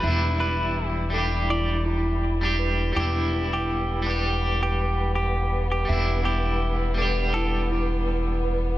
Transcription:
X:1
M:4/4
L:1/16
Q:"Swing 16ths" 1/4=82
K:Em
V:1 name="Clean electric guitar"
B2 B3 z3 d2 z6 | G3 G3 z3 G3 G3 G- | G2 G3 z3 A2 z6 |]
V:2 name="Celesta"
e2 z4 A2 E2 E4 B2 | E2 E8 z6 | e2 z4 A2 E2 E4 B2 |]
V:3 name="Clean electric guitar"
[G,DE]6 [G,DG]6- [G,DG] [G,DG]3 | [G,DE]6 [G,DG]8- [G,DG]2 | [G,DE]6 [G,DG]8- [G,DG]2 |]
V:4 name="String section"
[E,E]16 | B,16- | B,16 |]
V:5 name="Upright bass" clef=bass
E,,,16 | E,,,16 | E,,,16 |]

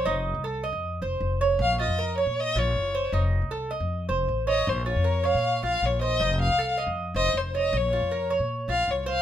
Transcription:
X:1
M:4/4
L:1/16
Q:1/4=156
K:Bbm
V:1 name="Violin"
z16 | f2 e4 d2 e2 d6 | z12 z2 e2 | c2 d4 f4 f2 d2 e2- |
e2 f4 z4 e2 c2 e2 | d6 z4 f2 d2 f2 |]
V:2 name="Cuban tres"
E4 =A2 e4 c4 d2- | d2 F2 B2 d4 F4 c2 | E4 =A2 e4 c4 d2- | d2 F2 B2 d4 F4 c2 |
E4 =A2 e4 c4 d2- | d2 F2 B2 d4 F4 c2 |]
V:3 name="Upright bass" clef=bass
F,,,3 C,,4 F,,3 F,,,2 F,,,4 | B,,,3 F,,4 B,,3 B,,,2 G,,,4 | F,,,3 C,,4 F,,3 F,,,2 =A,,,4 | B,,,3 F,,4 B,,3 B,,,2 B,,,4 |
F,,,3 C,,4 F,,3 F,,,2 F,,,4 | B,,,3 F,,4 B,,3 B,,,2 C,,4 |]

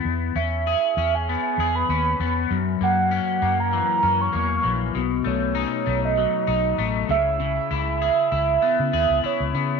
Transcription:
X:1
M:4/4
L:1/16
Q:"Swing 16ths" 1/4=98
K:E
V:1 name="Soft synth lead"
z2 e4- e g g3 b b3 z | z2 f4- f ^a a3 c' c'3 z | z2 c4- c d4- d z2 e2- | e12 c2 c2 |]
V:2 name="Clean electric guitar"
z2 C2 G2 C2 B,2 G2 C2 B,2 | F,,2 ^A,2 C2 A,2 E,2 C2 A,2 E,2 | B,,2 A,2 D2 A,2 F,2 D2 A,2 C,2 | C,2 E2 G2 E2 B,2 G2 E2 B,2 |]
V:3 name="Fingered electric bass" clef=bass
E,,2 E,,3 z E,,3 z E,,2 D,,2 E,,2 | F,,2 F,,3 z F,,3 z F,,2 E,,2 ^A,,,2 | B,,,2 B,,,3 z B,,,3 z B,,,2 A,,,2 C,,2- | C,,2 C,,3 z C,,2 z C, D,, C,, z C,, C,2 |]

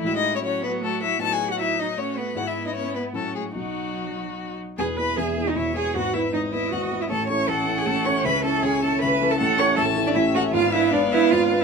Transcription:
X:1
M:3/4
L:1/16
Q:1/4=156
K:E
V:1 name="Violin"
e d2 c c2 B2 A2 e2 | a g2 f e2 d2 c2 B2 | f e2 d c2 B2 A2 G2 | F8- F2 z2 |
g2 b2 g3 d e2 g2 | f2 e2 d2 e2 f3 e | a2 c'2 a3 g a2 c'2 | b2 a2 g2 a2 b3 a |
[K:A] a2 c'2 a3 d e2 f2 | ^e2 =e2 d2 e2 ^e3 =e |]
V:2 name="Violin"
E4 F8 | F4 D4 F4 | E8 F4 | F8- F2 z2 |
B4 e4 c4 | B4 d8 | c4 f8 | e4 c4 e4 |
[K:A] f4 e8 | ^e12 |]
V:3 name="Cello"
E D2 C C2 B,2 A,2 E2 | A G2 F E2 D2 C2 B,2 | F E2 D C2 B,2 A,2 G,2 | F,8- F,2 z2 |
G2 B2 G3 D E2 G2 | F2 E2 D2 E2 F3 E | A2 c2 A3 G A2 c2 | B2 A2 G2 A2 B3 A |
[K:A] A2 c2 A3 D E2 F2 | ^E2 =E2 D2 E2 ^E3 z |]
V:4 name="Viola"
G,4 F,8 | F,8 A,4 | B,8 C4 | D8- D2 z2 |
G2 B2 G3 D E2 G2 | F2 E2 D2 E2 F3 E | C12- | C12 |
[K:A] C12 | B,12 |]
V:5 name="Grand piano"
[A,,A,EF]12 | [A,,B,DF]12 | [G,,B,EG]8 [A,,F,CF]4 | [B,,,F,DF]12 |
[E,,,E,,]2 [B,EG]2 [E,,,E,,]2 [B,EG]2 [E,,,E,,]2 [B,EG]2 | [G,,,G,,]2 [B,EB]2 [G,,,G,,]2 [B,EB]2 [G,,,G,,]2 [B,EB]2 | [A,,,A,,]2 [CEA]2 [A,,,A,,]2 [CEA]2 [A,,,A,,]2 [CEA]2 | [C,,C,]2 [CEA]2 [C,,C,]2 [CEA]2 [C,,C,]2 [CEA]2 |
[K:A] [A,,,A,,]2 [CEA]2 [A,,,A,,]2 [CEA]2 [A,,,A,,]2 [CEA]2 | [G,,,G,,]2 [B,DB]2 [G,,,G,,]2 [B,DB]2 [G,,,G,,]2 [B,DB]2 |]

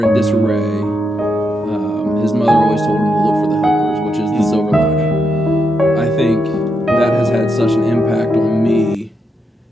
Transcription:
X:1
M:12/8
L:1/8
Q:3/8=55
K:D#phr
V:1 name="Grand piano"
c3 d3 g3 f3 | e3 c3 d4- d z |]
V:2 name="Grand piano"
G,, G, D G D G, D, G, D G D G, | D,, =G, E =G E G, A,, G, E G E G, |]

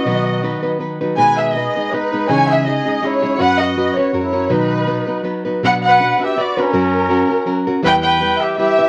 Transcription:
X:1
M:3/4
L:1/16
Q:"Swing" 1/4=162
K:B
V:1 name="Violin section"
d6 z6 | g2 e2 d4 B4 | g2 e2 d4 c4 | f2 d4 c3 c3 |
B8 z4 | [K:Bm] f2 f4 e2 d2 ^A2- | ^A8- A2 z2 | g2 g4 e2 e4 |]
V:2 name="Trumpet"
F6 z6 | B2 G2 G4 D4 | c2 G2 G4 E4 | B2 F4 F3 E3 |
D8 z4 | [K:Bm] B2 B4 G2 F2 C2- | C8- C2 z2 | B2 B4 G2 G4 |]
V:3 name="Nylon-string guitar"
[B,,D,F,B,DB]4 [F,B,DB]2 [F,B,DB]2 [F,B,DB]2 [F,B,DB]2 | [B,,D,G,B,DB]4 [G,B,DB]2 [G,B,DB]2 [G,B,DB]2 [G,B,DB]2 | [C,E,G,CDG]4 [G,CDG]2 [G,CDG]2 [G,CDG]2 [G,CDG]2 | [F,CFB]4 [F,CFB]2 [CFB]2 [G,CFA]2 [CFA]2 |
[B,,D,F,B,DB]4 [F,B,DB]2 [F,B,DB]2 [F,B,DB]2 [F,B,DB]2 | [K:Bm] [B,,F,B,DFB]4 [B,DFB]2 [B,DFB]2 [B,DFB]2 [B,DFB]2 | [F,CF^A]4 [F,CFA]2 [CFA]2 [F,CFA]2 [CFA]2 | [E,G,B,EB]4 [G,B,EB]4 [G,B,EB]2 [B,EB]2 |]
V:4 name="Tine electric piano" clef=bass
B,,8 z4 | B,,8 z4 | C,8 z4 | F,,8 F,,4 |
B,,8 z4 | [K:Bm] B,,8 z4 | F,,8 z4 | E,,8 z4 |]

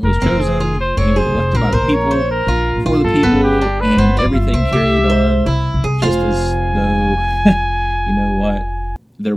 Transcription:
X:1
M:4/4
L:1/16
Q:1/4=161
K:Fm
V:1 name="Trumpet"
B4 A4 c2 d2 c4 | B2 c2 d4 B6 z2 | =A4 G4 =B2 c2 =d2 =e2- | =e12 z4 |
a16- | a16 |]
V:2 name="Cuban tres"
z2 C4 F4 C2 A4 | C2 B4 c4 F4 F2- | F2 =B,4 =D4 B,2 F4 | C2 G4 c4 =E4 A2 |
[Fcf]16- | [Fcf]16 |]
V:3 name="Upright bass" clef=bass
F,,,2 F,,, z6 z F,,,3 F,,, F,,,2 | B,,,2 B,,, B,,,6- B,,, B,,,3 B,,, B,,,2 | G,,,2 G,,, G,,,6- G,,, G,,,3 G,,, G,,,2 | C,,2 C,, C,,6- C,, C,,3 C,, C,,2 |
F,,,16- | F,,,16 |]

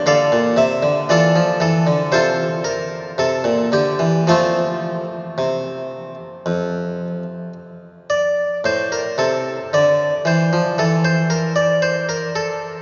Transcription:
X:1
M:4/4
L:1/16
Q:1/4=56
K:Aphr
V:1 name="Harpsichord"
[Adf]2 e2 [FAd]2 A2 [FAc]2 B2 A2 G2 | [A,CF]12 z2 d2 | c B A2 d2 c2 A c B d c B A2 |]
V:2 name="Harpsichord" clef=bass
D, B,, C, D, E, F, E, D, C,4 C, B,, D, E, | F,4 C,4 F,,4 z4 | A,,2 C,2 D,2 E, F, E,8 |]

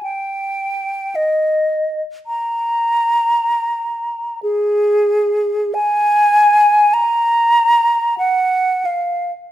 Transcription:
X:1
M:4/4
L:1/8
Q:1/4=52
K:Abdor
V:1 name="Flute"
=g2 e2 b4 | A2 a2 b2 g f |]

